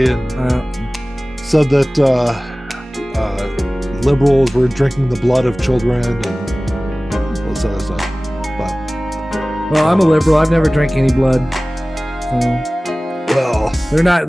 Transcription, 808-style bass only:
X:1
M:4/4
L:1/16
Q:"Swing 16ths" 1/4=68
K:Ab
V:1 name="808-style bass" clef=bass
F,,,2 F,,,12 F,,,2 | _G,,,2 G,,,6- G,,, G,,,3 z =G,,, G,,,2 | A,,,2 A,,,12 A,,,2 | F,,,2 F,,,6- F,,, z4 F,,, F,,,2 |]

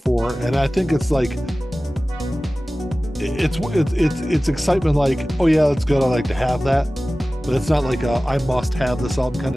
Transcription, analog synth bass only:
X:1
M:4/4
L:1/8
Q:1/4=126
K:Bm
V:1 name="Analog synth bass" clef=bass
z B,,, z B,,, z B,,, z D,, | z B,,, z B,,, z B,,, z A,,, | z B,,, z B,,, z B,,, z D,, | z B,,, z B,,, z B,,, z A,,, |
z A,,, z A,,, z A,,, z C,, |]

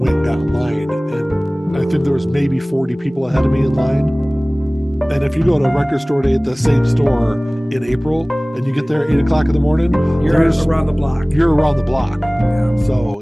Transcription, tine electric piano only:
X:1
M:4/4
L:1/8
Q:"Swing 16ths" 1/4=73
K:Dm
V:1 name="Tine electric piano"
[_E,DFG]4 [F,=EGA]4 | [D,CDFG]8 | [B,,B,DG]6 [C,B,_DE]2 | [F,DGA]6 [B,,_A,Dc]2 |]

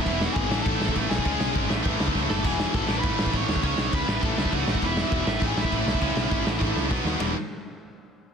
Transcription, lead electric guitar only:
X:1
M:4/4
L:1/16
Q:1/4=202
K:E
V:1 name="Lead electric guitar"
[Ee]3 [Ff] [Gg]4 [Aa]4 z2 [Gg]2- | [Gg]4 z8 z2 [Aa]2 | [Gg]4 [Aa]3 [Bb]4- [Bb] [cc']4 | [cc']4 [Bb]4 [Aa]2 [Ee]2 [Ff]4 |
[Ee]3 [Ee]4- [Ee] [Gg]2 [Ee]6- | [Ee]12 z4 | z16 |]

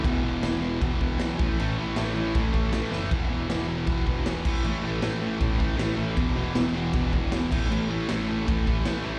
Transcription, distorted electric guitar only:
X:1
M:4/4
L:1/8
Q:1/4=157
K:Ador
V:1 name="Distorted electric guitar" clef=bass
[E,,B,,E,] [E,,B,,E,] [E,,B,,E,] [E,,B,,E,] [E,,B,,E,] [E,,B,,E,] [E,,B,,E,] [A,,E,A,] | [A,,E,A,] [A,,E,A,] [A,,E,A,] [A,,E,A,] [A,,E,A,] [A,,E,A,] [A,,E,A,] [A,,E,A,] | [E,,B,,E,] [E,,B,,E,] [E,,B,,E,] [E,,B,,E,] [E,,B,,E,] [E,,B,,E,] [E,,B,,E,] [A,,E,A,] | [A,,E,A,] [A,,E,A,] [A,,E,A,] [A,,E,A,] [A,,E,A,] [A,,E,A,] [A,,E,A,] [A,,E,A,] |
[E,,B,,E,] [E,,B,,E,] [E,,B,,E,] [E,,B,,E,] [E,,B,,E,] [E,,B,,E,] [E,,B,,E,] [A,,E,A,] | [A,,E,A,] [A,,E,A,] [A,,E,A,] [A,,E,A,] [A,,E,A,] [A,,E,A,] [A,,E,A,] [A,,E,A,] |]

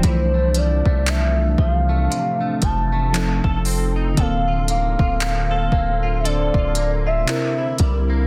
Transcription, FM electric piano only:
X:1
M:4/4
L:1/8
Q:"Swing 16ths" 1/4=58
K:F
V:1 name="FM electric piano"
[E,F,A,]6 [F,C_EA]2 | [D,B,CA]6 [C,CEB]2 |]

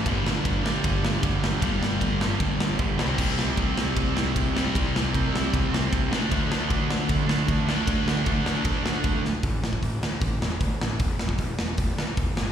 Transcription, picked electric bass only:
X:1
M:4/4
L:1/8
Q:1/4=154
K:A
V:1 name="Picked electric bass" clef=bass
=G,,, G,,, G,,, G,,, G,,, G,,, G,,,2 | =G,,, G,,, G,,, G,,, G,,, G,,, G,,, =C,, | =C,, C,, C,, C,, C,, C,, C,,2 | =C,, C,, C,, C,, C,, C,, C,, D,, |
D,, D,, D,, D,, D,, D,, D,,2 | D,, D,, D,, D,, D,, D,, D,,2 | A,,, A,,, A,,, D,, A,,, E,,, D,, A,,, | E,,, E,,, E,,, E,,, E,,, D,, E,,, =G,,, |]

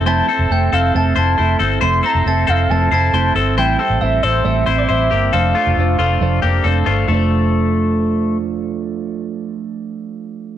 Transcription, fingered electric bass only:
X:1
M:4/4
L:1/16
Q:1/4=136
K:F
V:1 name="Fingered electric bass" clef=bass
F,,,2 z F,,, F,,,2 F,,,2 F,,,2 F,,,2 F,,,2 G,,,2 | F,,,2 z F,,, F,,,2 F,,,2 F,,,2 F,,,2 F,,,2 G,,,2 | A,,,2 z A,,, A,,,2 A,,,2 A,,,2 A,,,2 A,,,2 G,,,2 | F,,,2 z F,,, F,,,2 F,,,2 F,,,2 F,,,2 F,,,2 G,,,2 |
F,,,16- | F,,,16 |]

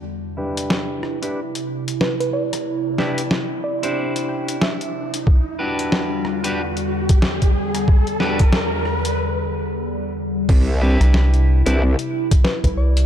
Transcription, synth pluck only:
X:1
M:4/4
L:1/16
Q:"Swing 16ths" 1/4=92
K:Clyd
V:1 name="Synth pluck"
z12 B B d z | z2 d z3 d z3 g z e4 | z16 | z16 |
z12 B B d z |]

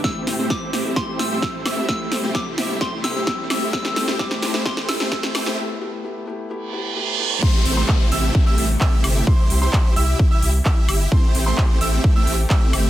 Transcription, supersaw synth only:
X:1
M:4/4
L:1/16
Q:1/4=130
K:Am
V:1 name="Supersaw synth"
[A,CEGc]3 [A,CEGc]3 [A,CEGe]2 [Cc]3 [A,CEGc]3 [A,CEGe]2 | [A,C]3 [A,CEGc]3 [A,CEGe]2 [A,CEGc]3 [A,CEGc]3 [A,CEGe]2 | C3 [A,CEGc] [A,CEGc]3 [A,CEGc] z3 [A,CEGc] [CEc]3 [A,CEGc] | z16 |
[A,CEGc]3 [A,CEGc]3 [A,CEGe]3 [A,CEGe]2 z [A,CEGe]4 | z3 [EGc]3 [EGe]3 [EGe]2 z [EGe]4 | [A,CEGc]3 [A,CEGc]3 [A,CEGe]3 [A,CEGe]2 z [A,CEGe]4 |]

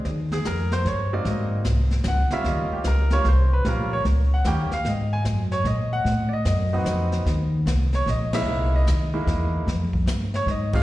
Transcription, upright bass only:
X:1
M:3/4
L:1/8
Q:"Swing" 1/4=150
K:Cphr
V:1 name="Upright bass" clef=bass
E,,2 F,,2 G,,2 | A,,2 C,,2 D,, z | E,, z D,,2 C,,2 | B,,,2 D,,2 E,, z |
A,,2 _G,,2 B,,2 | =A,,2 ^F,,2 =F,,2 | E,,2 C,,2 B,,,2 | C,,2 ^D,,2 =E,,2 |
F,,2 G,,2 A,,2 |]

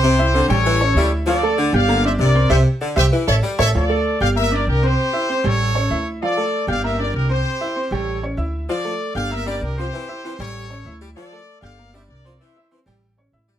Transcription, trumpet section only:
X:1
M:4/4
L:1/8
Q:1/4=194
K:Dm
V:1 name="Trumpet section"
[Gc]3 [A^c]4 z | [Ad]3 [df]2 [ce] [Bd]2 | [Gce] z2 [Gce] z [A^ce] z [Ace] | [Ad]3 [df] [Be] [Bd] [GB] [Gc]- |
[Gc]3 [A^c]4 z | [Ad]3 [df] [Be] [Bd] [GB] [Gc]- | [Gc]3 [A^c]2 z3 | [Ad]3 [df] [Be] [Bd] [GB] [Gc]- |
[Gc]3 [A^c]4 z | [Ad]3 [df]2 [ce] [Bd]2 | [ce]2 z6 |]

